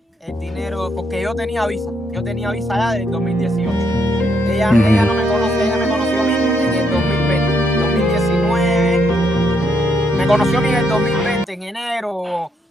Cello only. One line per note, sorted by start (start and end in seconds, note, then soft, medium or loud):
3.06 3.67 F3 medium
3.65 4.77 G3 soft
4.75 5.86 A#3 medium
5.84 6.92 C4 medium
6.93 8.02 A#3 soft
8.01 9.60 F3 medium
9.61 10.14 D3 soft
10.13 11.21 D#3 soft
11.20 11.44 G3 medium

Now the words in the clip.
el dinero, porque yo tenía visa, yo tenía visa ya desde el 2018. Ella, ella no me conoce, ella me conoció a mí en el 2020, 2019. Me conoció a mí en el 2020, en enero o,